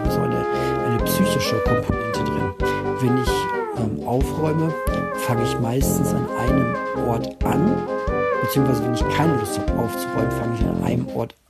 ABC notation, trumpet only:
X:1
M:7/8
L:1/8
Q:1/4=131
K:none
V:1 name="Trumpet"
_A4 c2 d | _e d B B B B _A | B3 z B2 c | d c _A z A2 c |
d c _A z A2 c | d c _A G B A G | F6 z |]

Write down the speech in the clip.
Da ist so eine, eine psychische Komponente drin. Wenn ich ähm, aufräume, fange ich meistens an einem Ort an, beziehungsweise wenn ich keine Lust habe aufzuräumen, fange ich an einem Ort